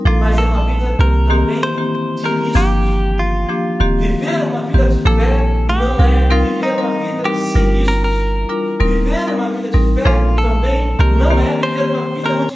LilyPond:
<<
  \new Staff \with { instrumentName = "Clean electric guitar" } { \time 4/4 \key c \dorian \tempo 4 = 96 f'8 a'4 bes'4 c''4 bes'8 | g'4 f'2~ f'8 r8 | a'4 g'4 f'8 ees'4 g'8~ | g'8 bes'16 bes'2 r4 r16 |
f'8 a'4 bes'4 c''4 bes'8 | }
  \new Staff \with { instrumentName = "Marimba" } { \time 4/4 \key c \dorian <f bes d' a'>4 r8 <ees bes c' g'>16 r16 <ees bes c' g'>8. <ees bes c' g'>16 r8 <ees bes c' g'>16 r16 | <f bes d' g'>4 r8 <f bes d' g'>16 r16 <ees bes c' g'>8. <ees bes c' g'>16 r8 <ees bes c' g'>16 r16 | <f bes d' a'>4 r8 <g c' ees' bes'>16 r16 <g c' ees' bes'>8. <g c' ees' bes'>16 r8 <g c' ees' bes'>16 r16 | <g d' f' bes'>4 r8 <g d' f' bes'>16 r16 <g c' ees' bes'>8. <g c' ees' bes'>16 r8 <g c' ees' bes'>16 r16 |
<f bes d' a'>4 r8 <ees bes c' g'>16 r16 <ees bes c' g'>8. <ees bes c' g'>16 r8 <ees bes c' g'>16 r16 | }
  \new Staff \with { instrumentName = "808-style bass" } { \clef bass \time 4/4 \key c \dorian bes,,4. c,4 r4. | g,,4. r8 ees,,8. r8. a,,8 | bes,,4. c,4 r4. | g,,4. r8 ees,,8. r8. a,,8 |
bes,,4. c,4 r4. | }
>>